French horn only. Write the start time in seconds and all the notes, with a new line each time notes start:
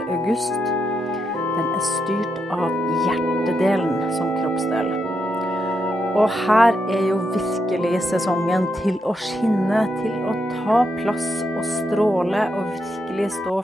0.49 G#3
1.33 E3
1.75 E3
2.58 E3
3.79 E3
5.03 F#3
6.33 F#3
7.78 E3
9.20 D#3
10.70 E3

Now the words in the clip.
august. Den er styrt av hjertedelen som kroppsdel. Og her er jo virkelig sesongen til å skinne, til å ta plass og stråle og virkelig stå